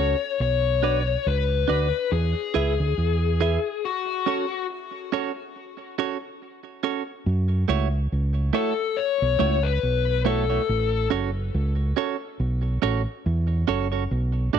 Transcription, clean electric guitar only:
0.00 0.15 C#4 medium
0.00 0.15 F#4 medium
0.00 0.16 A4 medium
0.00 0.16 C#5 medium
0.83 1.01 D4 medium
0.83 1.01 F#4 medium
0.83 1.02 B4 medium
0.83 1.02 D5 medium
1.68 1.87 D4 medium
1.68 1.87 F#4 medium
1.68 1.87 B4 medium
1.68 1.87 D5 loud
2.54 2.73 E4 medium
2.54 2.73 G#4 medium
2.54 2.73 B4 medium
2.54 2.73 E5 loud
3.40 3.59 E4 medium
3.40 3.59 G#4 medium
3.40 3.59 B4 medium
3.40 3.59 E5 medium
4.26 4.44 C#4 medium
4.26 4.45 F#4 medium
4.26 4.45 A4 medium
4.26 4.45 C#5 medium
5.12 5.30 C#4 medium
5.12 5.31 F#4 medium
5.12 5.31 A4 medium
5.12 5.31 C#5 loud
5.98 6.16 C#4 medium
5.98 6.16 F#4 medium
5.98 6.17 A4 medium
5.98 6.17 C#5 medium
6.83 7.02 C#4 medium
6.83 7.02 F#4 medium
6.83 7.02 A4 medium
6.83 7.02 C#5 medium
7.68 7.87 A3 medium
7.68 7.87 E4 medium
7.68 7.87 F#4 medium
7.68 7.88 C#5 medium
8.53 8.72 A3 medium
8.53 8.72 E4 medium
8.53 8.73 F#4 medium
8.53 8.73 C#5 medium
9.39 9.58 A3 medium
9.39 9.58 E4 medium
9.39 9.58 F#4 medium
9.39 9.58 C#5 medium
10.25 10.44 A3 medium
10.25 10.44 E4 medium
10.25 10.44 F#4 medium
10.25 10.44 C#5 medium
10.50 10.61 A3 soft
10.50 10.61 E4 medium
10.50 10.61 F#4 medium
10.50 10.61 C#5 medium
11.10 11.29 C#4 medium
11.10 11.29 F#4 medium
11.10 11.30 A4 medium
11.10 11.30 C#5 medium
11.97 12.15 C#4 medium
11.97 12.15 F#4 medium
11.97 12.16 A4 loud
11.97 12.16 C#5 medium
12.82 13.01 C#4 medium
12.82 13.01 F#4 loud
12.82 13.01 A4 medium
12.82 13.01 C#5 loud
13.68 13.86 C#4 medium
13.68 13.86 F#4 medium
13.68 13.87 A4 medium
13.68 13.87 C#5 medium
13.92 14.04 C#4 medium
13.92 14.03 F#4 medium
13.92 14.03 A4 medium
13.92 14.03 C#5 medium
14.53 14.59 D4 medium
14.53 14.59 F#4 medium
14.53 14.59 A4 medium
14.53 14.59 D5 medium

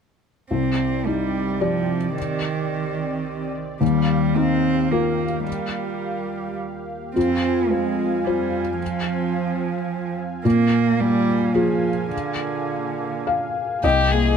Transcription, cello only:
0.51 1.08 C4 medium
1.06 1.62 G3 medium
1.60 2.16 F3 medium
2.17 3.51 D#3 medium
3.82 4.38 G3 medium
4.37 4.93 C4 medium
4.91 5.46 A#3 medium
5.46 6.57 G3 soft
7.16 7.72 C4 medium
7.70 8.27 G#3 medium
8.25 8.80 G3 soft
8.80 10.14 F3 medium
10.45 11.02 A#3 medium
11.00 11.56 G3 medium
11.55 12.11 F3 medium
12.12 13.25 D3 soft
13.83 14.37 A#3 soft

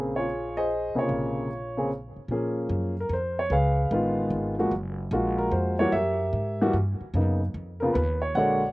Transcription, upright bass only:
0.00 0.92 A#1 medium
0.95 muted upright bass stroke soft
1.09 2.13 A#1 medium
2.16 muted upright bass stroke soft
2.28 2.68 A#2 medium
2.69 3.09 F#2 medium
3.09 3.49 F2 medium
3.50 3.90 C#2 medium
3.91 4.30 A1 medium
4.30 4.70 G#1 medium
4.71 5.10 F#1 medium
5.11 5.51 A#1 loud
5.51 5.91 F2 medium
5.92 6.32 F#2 medium
6.33 6.72 G#2 medium
6.73 6.99 G2 medium
7.01 muted upright bass stroke soft
7.14 7.53 F#2 medium
7.54 7.93 F2 medium
7.95 8.34 D#2 medium
8.35 8.72 A#1 medium

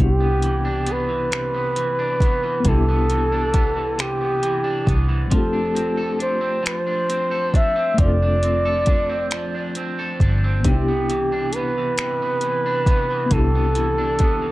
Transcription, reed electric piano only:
0.00 2.60 C3 soft
0.00 2.58 B3 medium
0.00 2.61 D4 soft
0.00 2.62 E4 soft
0.00 2.64 G4 medium
2.60 5.27 C3 soft
2.60 5.25 B3 medium
2.66 5.28 D4 soft
2.66 5.30 E4 soft
2.72 5.31 G4 medium
5.28 5.36 G3 soft
5.28 7.94 C4 soft
5.33 7.93 A3 medium
5.33 7.95 D4 soft
5.33 7.97 F4 soft
5.38 7.98 G4 medium
7.94 10.59 A3 medium
7.94 10.60 C4 soft
8.00 10.62 D4 soft
8.00 10.63 F4 soft
8.05 10.64 A4 medium
10.60 13.27 C3 soft
10.60 13.25 B3 medium
10.65 13.28 D4 soft
10.65 10.73 D#4 soft
10.71 13.33 E4 soft
10.71 13.31 G4 medium
13.26 14.51 C3 soft
13.26 14.51 B3 medium
13.32 14.51 D4 soft
13.32 14.51 E4 soft
13.37 14.51 G4 medium

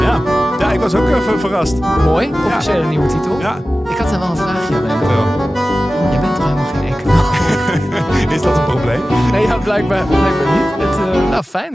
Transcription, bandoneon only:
0.11 0.19 E3 medium
0.11 0.18 E4 medium
0.25 0.50 D3 medium
0.25 0.49 D4 medium
0.51 0.55 B3 medium
0.51 0.56 B4 medium
0.59 0.69 C#3 medium
0.59 0.67 C#4 medium
0.77 0.86 D3 soft
0.77 0.85 D4 medium
0.95 1.42 B3 medium
0.95 1.43 B4 medium
1.82 1.96 G3 medium
1.82 1.96 G4 medium
1.97 2.05 G#3 medium
1.97 2.05 G#4 medium
2.14 2.21 F#3 medium
2.14 2.23 F#4 medium
2.32 2.54 F3 medium
2.32 2.58 F4 medium
2.57 2.61 C#3 medium
2.57 2.61 C#4 medium
2.65 2.72 D#3 medium
2.65 2.73 D#4 medium
2.82 2.89 F3 medium
2.82 2.90 F4 medium
2.99 3.46 C#3 soft
2.99 3.46 C#4 medium
3.85 4.01 A#3 medium
3.85 4.00 A#4 medium
4.02 4.09 D3 medium
4.02 4.10 D4 medium
4.21 4.27 F#3 medium
4.21 4.28 F#4 medium
4.37 4.44 G3 medium
4.37 4.45 G4 medium
4.54 4.69 F#3 medium
4.54 4.69 F#4 medium
4.71 4.78 E3 medium
4.71 4.79 E4 medium
4.88 4.93 D3 medium
4.88 4.93 D4 medium
4.93 5.00 E4 medium
5.01 5.35 D3 medium
5.01 5.35 D4 medium
5.38 5.45 C#3 medium
5.38 5.46 C#4 medium
5.55 5.89 B3 medium
5.55 5.85 B4 medium
5.88 6.19 D3 medium
5.88 6.19 D4 medium
6.22 6.37 F#3 medium
6.22 6.37 F#4 medium
6.39 6.46 E3 medium
6.39 6.47 E4 medium
6.56 6.71 D3 medium
6.56 6.71 D4 medium
6.73 6.81 C#3 medium
6.73 6.80 C#4 medium
6.90 6.98 C#3 medium
6.90 6.98 C#4 medium
7.08 7.71 B3 medium
7.08 7.71 B4 medium
7.92 8.07 E3 soft
7.92 8.07 E4 medium
8.09 8.17 F#3 medium
8.09 8.16 F#4 medium
8.27 8.35 E3 medium
8.27 8.34 E4 medium
8.42 8.66 D3 medium
8.42 8.66 D4 medium
8.68 8.72 B3 medium
8.68 8.73 B4 medium
8.76 8.85 C#3 medium
8.76 8.84 C#4 medium
8.94 9.10 D3 medium
8.94 9.09 D4 medium
9.11 9.58 B3 medium
9.11 9.58 B4 soft
9.96 10.04 F#3 medium
9.96 10.03 F#4 medium
10.13 10.28 G3 medium
10.13 10.28 G4 medium
10.28 10.44 F#3 medium
10.28 10.46 F#4 medium
10.45 10.69 E3 medium
10.45 10.71 E4 medium
10.72 10.75 C#3 medium
10.72 10.75 C#4 medium
10.79 10.95 D3 medium
10.79 10.95 D4 medium
10.97 11.04 E3 medium
10.97 11.04 E4 medium
11.14 11.38 C#3 medium
11.14 11.38 C#4 medium

